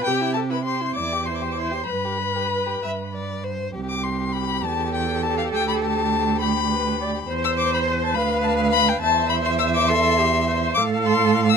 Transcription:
0.04 0.85 C3 medium
0.04 0.36 G4 medium
0.04 0.23 G4 medium
0.04 0.33 G5 loud
0.21 0.37 E4 medium
0.34 0.52 G4 medium
0.34 0.42 A4 medium
0.34 0.40 A5 medium
0.51 0.65 E4 medium
0.51 0.57 B4 medium
0.51 0.64 B5 medium
0.64 0.82 G4 medium
0.64 0.97 C5 medium
0.64 0.94 C6 medium
0.81 0.96 E4 medium
0.95 1.77 E2 medium
0.95 1.14 E4 medium
0.95 1.26 D5 medium
0.95 1.28 D6 loud
1.13 1.29 G4 medium
1.26 1.43 E4 medium
1.26 1.91 C5 medium
1.26 1.37 C6 medium
1.35 1.44 D6 medium
1.42 1.57 G4 soft
1.42 1.53 C6 medium
1.51 1.60 D6 medium
1.58 1.73 E4 medium
1.58 1.85 C6 medium
1.71 1.86 G4 soft
1.86 2.71 G2 medium
1.86 2.06 B4 medium
1.86 3.44 B4 medium
1.86 3.39 B5 loud
2.05 2.20 G4 soft
2.18 2.37 B4 soft
2.36 2.50 G4 soft
2.51 2.68 B4 soft
2.67 2.82 G4 soft
2.80 3.62 G2 medium
2.80 2.91 E5 medium
3.13 3.45 D5 medium
3.44 3.74 C5 medium
3.73 4.64 C2 medium
3.73 7.25 G4 medium
3.89 4.05 D6 medium
4.04 4.34 C6 medium
4.33 4.66 B5 loud
4.62 5.53 E2 medium
4.62 6.43 A4 medium
4.62 4.94 A5 loud
4.94 5.24 G5 medium
5.22 5.37 A5 loud
5.38 5.44 F5 medium
5.52 7.27 D2 medium
5.52 5.68 G5 loud
5.68 5.74 B5 loud
5.83 6.40 A5 loud
6.40 6.71 G4 medium
6.40 7.27 B5 loud
6.72 7.00 B4 medium
7.01 7.09 D5 medium
7.28 8.16 E2 medium
7.28 8.12 C5 medium
7.28 8.18 C5 loud
7.44 7.50 E6 loud
7.58 7.72 D6 loud
7.74 7.79 B5 medium
7.88 7.93 C6 loud
8.04 8.16 A5 loud
8.15 9.01 D2 medium
8.15 9.02 B4 loud
8.15 8.99 F5 medium
8.15 8.43 B5 loud
8.43 8.51 A5 loud
8.72 8.90 B5 loud
8.89 9.00 G5 medium
9.01 10.79 E2 medium
9.01 9.91 C5 loud
9.01 10.73 E5 medium
9.01 9.29 A5 loud
9.29 9.36 B5 loud
9.45 9.51 C6 loud
9.59 9.65 E6 loud
9.75 9.89 D6 loud
9.88 10.20 A4 loud
9.88 10.74 C6 loud
10.19 10.47 G4 medium
10.47 10.79 C5 loud
10.74 11.56 A2 loud
10.74 11.56 A4 loud
10.74 11.56 F5 loud
10.74 10.82 D6 loud
11.05 11.48 C6 loud
11.49 11.55 E6 loud

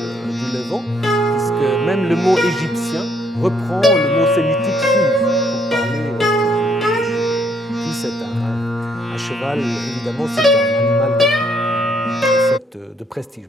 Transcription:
0.00 0.86 A#2 medium
0.00 1.46 F3 medium
0.00 0.24 A#3 medium
0.24 2.10 A#3 medium
0.86 3.34 A#2 medium
1.03 2.36 G#4 medium
1.46 3.94 F3 medium
2.10 2.71 A#3 medium
2.36 3.87 A#4 medium
2.71 4.58 A#3 medium
3.34 5.82 A#2 medium
3.83 4.85 C#5 medium
3.95 6.44 F3 medium
4.58 5.20 A#3 medium
4.82 5.71 C5 medium
5.20 7.07 A#3 medium
5.71 6.20 A#4 medium
5.82 8.32 A#2 soft
6.20 6.78 G#4 medium
6.44 8.94 F3 medium
6.81 8.97 A#4 medium
7.07 7.69 A#3 medium
7.69 9.55 A#3 medium
8.32 10.78 A#2 medium
8.94 11.40 F3 medium
9.55 10.18 A#3 medium
10.18 12.05 A#3 medium
10.37 10.44 D#5 medium
10.44 11.19 C#5 medium
10.78 12.59 A#2 medium
11.20 11.35 D5 medium
11.35 12.25 D#5 medium
11.40 12.59 F3 medium
12.05 12.59 A#3 medium
12.22 12.59 C5 medium

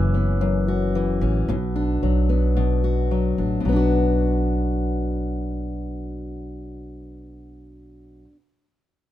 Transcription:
0.00 1.18 F#1 medium
0.00 0.40 F#2 medium
0.00 0.94 E3 medium
0.00 1.21 C#4 medium
0.14 2.29 B3 medium
0.41 1.49 F#2 medium
0.68 2.83 F#4 medium
0.95 1.55 E3 medium
1.21 1.46 A1 medium
1.21 1.55 C#4 medium
1.49 1.99 B1 medium
1.49 2.55 B2 medium
1.76 3.38 D4 medium
2.03 3.34 B1 medium
2.03 3.11 F#3 medium
2.29 3.68 B3 medium
2.57 3.59 B2 medium
2.84 3.76 F#4 medium
3.11 3.65 F#3 medium
3.38 3.63 A1 medium
3.38 3.72 D4 soft
3.60 8.23 B2 medium
3.65 8.24 B1 medium
3.65 8.28 F#3 medium
3.65 8.32 B3 medium
3.72 8.36 D4 medium
3.72 8.39 F#4 medium

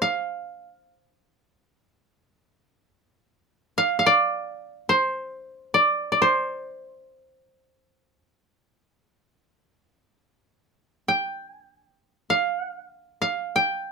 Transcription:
0.00 0.25 A#4 soft
0.00 1.34 C5 medium
0.00 2.37 F5 medium
3.78 3.99 F5 medium
3.99 5.43 F5 soft
4.06 5.66 D5 medium
4.89 6.21 C5 medium
5.74 6.12 D5 medium
6.12 7.72 D5 soft
6.22 8.51 C5 medium
11.08 11.50 G5 medium
11.50 11.61 G#5 medium
11.61 12.43 G5 medium
12.30 13.21 F5 medium
13.22 13.91 F5 medium
13.56 13.91 G5 medium

